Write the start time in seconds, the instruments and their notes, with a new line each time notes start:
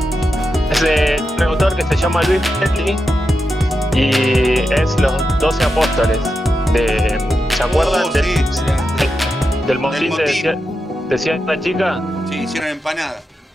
Already playing: 808-style bass D#1, grand piano D#3, ambient pad F#4 A#4 D#5 A#5
0.01 closed hi-hat
0.12 grand piano F#3, steel-string acoustic guitar F#4, closed hi-hat
0.23 808-style bass D#1, kick, closed hi-hat
0.33 grand piano A#3, steel-string acoustic guitar F#4, soft synth lead F#5, closed hi-hat
0.44 closed hi-hat
0.54 808-style bass D#1, grand piano D#4, steel-string acoustic guitar G#4, soft synth lead D#5, kick, closed hi-hat
0.75 steel-string acoustic guitar F#4, grand piano D#5, clap, closed hi-hat
0.86 closed hi-hat
0.96 808-style bass D#1, kick, closed hi-hat
1.07 steel-string acoustic guitar G#4, closed hi-hat
1.17 grand piano A#3, steel-string acoustic guitar G#4, soft synth lead E5, closed hi-hat
1.29 closed hi-hat
1.39 808-style bass D#1, grand piano F#3, soft synth lead D#5, kick, closed hi-hat
1.60 808-style bass C#2, grand piano C#3, ambient pad E4 G#4 D#5 C#6, steel-string acoustic guitar F#4, kick, closed hi-hat
1.70 closed hi-hat
1.81 grand piano E3, steel-string acoustic guitar E4, closed hi-hat
1.92 808-style bass E2, kick, closed hi-hat
2.02 grand piano G#3, steel-string acoustic guitar E4, soft synth lead A#5, closed hi-hat
2.13 closed hi-hat
2.23 808-style bass C#2, grand piano C#4, steel-string acoustic guitar F#4, soft synth lead G#5, kick, clap, open hi-hat
2.44 steel-string acoustic guitar E4, grand piano D#5, clap, closed hi-hat
2.55 808-style bass C#3, closed hi-hat
2.66 808-style bass C#2, kick, closed hi-hat
2.76 steel-string acoustic guitar G#4, closed hi-hat
2.87 grand piano G#3, steel-string acoustic guitar F#4, closed hi-hat
2.98 closed hi-hat
3.08 808-style bass C#2, grand piano E3, steel-string acoustic guitar E4, kick, closed hi-hat
3.29 808-style bass G#1, grand piano G#2, steel-string acoustic guitar G#4, ambient pad F#5 B5, kick, closed hi-hat
3.39 closed hi-hat
3.50 grand piano D#3, steel-string acoustic guitar F#4, closed hi-hat
3.61 808-style bass G#1, kick, closed hi-hat
3.71 grand piano F#3, steel-string acoustic guitar F#4, soft synth lead D#5, closed hi-hat
3.82 closed hi-hat
3.92 808-style bass G#2, grand piano G#3, steel-string acoustic guitar G#4, soft synth lead B4, kick, closed hi-hat
4.13 grand piano B3, steel-string acoustic guitar F#4, clap, closed hi-hat
4.24 closed hi-hat
4.35 808-style bass G#1, kick, closed hi-hat
4.45 steel-string acoustic guitar G#4, closed hi-hat
4.56 grand piano F#3, steel-string acoustic guitar G#4, soft synth lead C#5, closed hi-hat
4.67 closed hi-hat
4.77 808-style bass G#2, grand piano D#3, soft synth lead B4, kick, closed hi-hat
4.98 808-style bass F#1, grand piano F#2, steel-string acoustic guitar F#4, ambient pad A#4 E5 F#5 C#6, kick, closed hi-hat
5.08 closed hi-hat
5.19 grand piano E3, steel-string acoustic guitar E4, closed hi-hat
5.30 808-style bass F#1, kick, closed hi-hat
5.40 grand piano F#3, steel-string acoustic guitar E4, soft synth lead F#5, closed hi-hat
5.51 closed hi-hat
5.61 808-style bass F#1, grand piano A#3, steel-string acoustic guitar F#4, soft synth lead E5, kick, clap, open hi-hat
5.82 grand piano C#4, steel-string acoustic guitar E4, clap, closed hi-hat
5.93 closed hi-hat
6.04 808-style bass F#1, kick, closed hi-hat
6.14 steel-string acoustic guitar G#4, closed hi-hat
6.25 grand piano F#3, steel-string acoustic guitar F#4, soft synth lead F#5, closed hi-hat
6.36 closed hi-hat
6.46 808-style bass F#1, grand piano E3, steel-string acoustic guitar E4, soft synth lead E5, kick, closed hi-hat
6.67 808-style bass D#1, grand piano D#3, steel-string acoustic guitar D#4, ambient pad D#5 D#6, kick, closed hi-hat
6.77 closed hi-hat
6.88 grand piano F#3, steel-string acoustic guitar F#4, closed hi-hat
6.99 808-style bass D#1, kick, closed hi-hat
7.09 grand piano A#3, steel-string acoustic guitar F#4, soft synth lead F#5, closed hi-hat
7.20 closed hi-hat
7.30 808-style bass D#1, grand piano D#4, steel-string acoustic guitar G#4, soft synth lead D#5, kick, closed hi-hat
7.51 steel-string acoustic guitar F#4, grand piano D#5, clap, closed hi-hat
7.62 closed hi-hat
7.73 808-style bass D#1, kick, closed hi-hat
7.83 steel-string acoustic guitar G#4, closed hi-hat
7.93 grand piano A#3, steel-string acoustic guitar G#4, soft synth lead E5, closed hi-hat
8.05 closed hi-hat
8.15 808-style bass D#1, grand piano F#3, soft synth lead D#5, kick, closed hi-hat
8.36 808-style bass C#2, grand piano C#3, ambient pad E4 C#5 G#5, steel-string acoustic guitar F#4, kick, closed hi-hat
8.46 closed hi-hat
8.57 grand piano E3, steel-string acoustic guitar E4, closed hi-hat
8.68 808-style bass E2, kick, closed hi-hat
8.78 grand piano G#3, steel-string acoustic guitar E4, soft synth lead A#5, closed hi-hat
8.89 closed hi-hat
8.99 808-style bass C#2, grand piano C#4, steel-string acoustic guitar F#4, soft synth lead G#5, kick, clap, open hi-hat
9.20 steel-string acoustic guitar E4, grand piano D#5, clap, closed hi-hat
9.31 808-style bass C#3, closed hi-hat
9.42 808-style bass C#2, kick, closed hi-hat
9.52 steel-string acoustic guitar G#4, closed hi-hat
9.63 grand piano G#3, steel-string acoustic guitar F#4
9.83 grand piano E3, steel-string acoustic guitar E4
10.05 grand piano G#2, ambient pad F#3 D#4 G#4 B4, steel-string acoustic guitar G#4
10.26 grand piano D#3, steel-string acoustic guitar F#4
10.47 grand piano F#3, steel-string acoustic guitar F#4
10.68 grand piano G#3, steel-string acoustic guitar G#4
10.90 grand piano B3, steel-string acoustic guitar F#4
11.21 steel-string acoustic guitar G#4
11.32 grand piano F#3, steel-string acoustic guitar G#4
11.53 grand piano D#3
11.74 grand piano F#2, ambient pad C#4 E4 A#4, steel-string acoustic guitar F#4
11.95 grand piano E3, steel-string acoustic guitar E4
12.16 grand piano F#3, steel-string acoustic guitar E4
12.37 grand piano A#3, steel-string acoustic guitar F#4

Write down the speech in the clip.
es de un autor que se llama Luis Bentley y es Los Doce Apóstoles. De, ¿Se acuerdan Oh, del, sí, de la- de- del motín, del de, motín. Cier- de Sierra Chica? Sí, hicieron empanada.